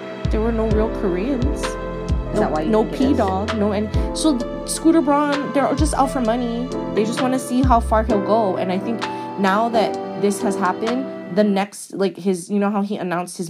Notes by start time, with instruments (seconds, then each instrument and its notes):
Already playing: string section C3 G3 A4 E5, felt piano G3 B3 C4 E4, grand piano E5, downlifter
0.25 808-style bass A1, kick
0.70 808-style bass F1, string section F3, felt piano G3 A3 C4 E4, grand piano D5, kick, closed hi-hat
1.42 808-style bass F1, felt piano G3 A3 C4 E4, kick
1.63 grand piano C5, clap, closed hi-hat
2.09 808-style bass F1, kick, closed hi-hat
2.26 grand piano D#5
2.34 felt piano G3 A3 C4 F4, grand piano E5
2.56 closed hi-hat
3.02 808-style bass F2, felt piano G3 A3 C4 E4, closed hi-hat
3.28 cross-stick
3.48 grand piano E5, clap, closed hi-hat
3.93 808-style bass D1, felt piano E3 A3 C4 E4, string section F3 D5, kick
4.00 felt piano F3
4.40 grand piano D5, closed hi-hat
4.87 808-style bass C1
5.33 grand piano C5, clap, closed hi-hat
5.78 808-style bass D1, kick, closed hi-hat
6.04 grand piano E5
6.25 closed hi-hat
6.70 felt piano F3 A3 C4 E4, closed hi-hat
6.97 cross-stick
7.18 grand piano D5, clap, closed hi-hat
7.63 808-style bass C2, kick
8.09 felt piano B2 G3 D4 E4, string section E3 G3 G4, grand piano C5, closed hi-hat
8.56 grand piano E5
8.80 felt piano G3 B3 D4 E4
9.02 grand piano A5, clap, closed hi-hat
9.47 closed hi-hat
9.72 felt piano G3 B3 D4 G4, grand piano G5
9.94 closed hi-hat
10.40 felt piano G3 B3 D4 E4, closed hi-hat
10.65 closed hi-hat
10.87 grand piano E5, clap, closed hi-hat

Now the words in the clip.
There were no real Koreans. Is no, that why you no Pdogg, no and so Scooter Braun, they're just out for money. They just Mm. want to see how far he'll go, and I think now that this has happened, the next like his, you know how he announced his